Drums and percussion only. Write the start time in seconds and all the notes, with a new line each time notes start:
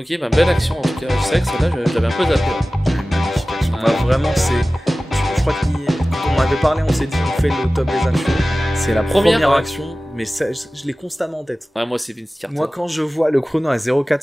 0.33 kick, closed hi-hat
0.58 kick, closed hi-hat
0.83 snare, closed hi-hat
1.10 closed hi-hat
1.22 closed hi-hat
1.35 kick, closed hi-hat
1.60 kick, closed hi-hat
1.86 snare, closed hi-hat
2.11 closed hi-hat
2.36 kick, closed hi-hat
2.60 kick, closed hi-hat
2.86 snare, closed hi-hat
3.12 closed hi-hat
3.23 closed hi-hat
3.36 kick, closed hi-hat
3.61 kick, closed hi-hat
3.87 snare, closed hi-hat
4.12 kick, closed hi-hat
4.24 closed hi-hat
4.37 kick, closed hi-hat
4.62 kick, closed hi-hat
4.87 snare, closed hi-hat
5.13 closed hi-hat
5.25 closed hi-hat
5.38 kick, closed hi-hat
5.63 kick, closed hi-hat
5.88 snare, closed hi-hat
6.13 closed hi-hat
6.38 kick, closed hi-hat
6.63 kick, closed hi-hat
6.89 snare, closed hi-hat
7.14 closed hi-hat
7.26 closed hi-hat
7.39 kick
8.15 snare
8.28 snare
8.39 kick, crash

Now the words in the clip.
Ok, bah, belle action en tout cas. Je sais que celle-là, je, je l'avais un peu zappé, ouais. ouais, magnifique action. Bah, vraiment, c'est. Tu- Je crois que quand on en avait parlé, on s'est dit on fait le top des actions. C'est la Première, première, ouais. action, mais ça, je, je l'ai constamment en tête. Ouais, moi, c'est Vince Carter. Moi, quand je vois le chrono à 0,4